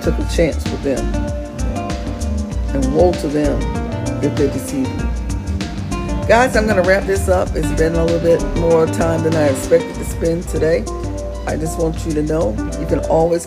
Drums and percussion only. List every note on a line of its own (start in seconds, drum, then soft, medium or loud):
0.04 kick loud
0.04 shaker soft
0.21 mid tom medium
0.21 shaker soft
0.35 djembe tone medium
0.35 shaker medium
0.52 shaker soft
0.66 kick medium
0.66 snare loud
0.66 mid tom medium
0.66 shaker soft
0.83 shaker soft
0.97 djembe tone medium
0.97 djembe bass medium
0.97 shaker medium
1.14 mid tom medium
1.14 shaker soft
1.28 kick loud
1.28 shaker soft
1.45 shaker soft
1.59 mid tom medium
1.59 shaker medium
1.76 djembe slap soft
1.76 djembe tone medium
1.76 shaker soft
1.90 kick loud
1.90 snare loud
1.90 djembe slap soft
1.90 shaker soft
2.07 mid tom medium
2.07 djembe bass medium
2.07 shaker soft
2.21 shaker medium
2.38 shaker soft
2.52 kick medium
2.52 mid tom medium
2.52 shaker soft
2.69 shaker soft
2.82 djembe tone medium
2.82 shaker medium
2.99 mid tom medium
2.99 shaker soft
3.13 kick medium
3.13 snare medium
3.13 shaker soft
3.30 shaker soft
3.44 mid tom medium
3.44 djembe tone medium
3.44 djembe bass medium
3.44 shaker medium
3.61 shaker soft
3.75 kick loud
3.75 shaker soft
3.92 mid tom medium
3.92 shaker soft
4.06 djembe slap soft
4.06 djembe tone medium
4.06 djembe bass medium
4.06 shaker medium
4.23 shaker soft
4.37 kick loud
4.37 snare loud
4.37 mid tom medium
4.37 shaker soft
4.54 shaker soft
4.68 djembe slap soft
4.68 djembe tone medium
4.68 shaker medium
4.85 mid tom medium
4.85 shaker soft
4.99 kick loud
4.99 shaker soft
5.16 shaker soft
5.29 mid tom medium
5.29 djembe tone medium
5.29 shaker medium
5.47 shaker soft
5.61 kick medium
5.61 snare loud
5.61 shaker soft
5.78 mid tom medium
5.78 shaker soft
5.91 djembe tone medium
5.91 djembe bass medium
5.91 shaker medium
6.09 shaker soft
6.23 kick medium
6.23 mid tom medium
6.23 shaker soft
6.40 shaker soft
6.54 shaker medium
6.70 mid tom medium
6.70 djembe slap medium
6.70 djembe tone medium
6.70 shaker soft
6.84 kick loud
6.84 snare loud
6.84 djembe slap soft
6.84 shaker soft
7.01 djembe bass medium
7.01 shaker soft
7.15 mid tom medium
7.15 shaker medium
7.33 shaker soft
7.46 kick medium
7.46 shaker soft
7.63 mid tom medium
7.63 shaker soft
7.78 djembe tone medium
7.78 shaker medium
7.95 shaker soft
8.08 kick medium
8.08 snare loud
8.08 mid tom medium
8.08 shaker soft
8.25 shaker soft
8.39 djembe tone medium
8.39 djembe bass medium
8.39 shaker medium
8.56 mid tom medium
8.56 shaker soft
8.71 shaker soft
8.87 shaker soft
9.00 mid tom medium
9.00 djembe slap medium
9.00 djembe tone medium
9.00 djembe bass medium
9.00 shaker medium
9.18 shaker soft
9.32 snare loud
9.32 shaker soft
9.49 mid tom medium
9.49 shaker soft
9.63 djembe slap soft
9.63 djembe tone medium
9.63 shaker medium
9.80 shaker soft
9.94 shaker soft
10.11 mid tom medium
10.11 shaker soft
10.25 shaker medium
10.42 shaker soft
10.56 mid tom medium
10.56 shaker soft
10.73 shaker soft
10.87 shaker medium
11.03 mid tom medium
11.03 shaker soft
11.18 shaker soft
11.35 shaker soft
11.48 mid tom medium
11.48 shaker medium
11.66 shaker soft
11.80 shaker soft
11.96 mid tom medium
11.96 shaker soft
12.10 shaker medium
12.27 shaker soft
12.41 mid tom medium
12.41 shaker soft
12.58 shaker soft
12.72 shaker medium
12.89 mid tom medium
12.89 shaker soft
13.03 shaker soft
13.20 shaker soft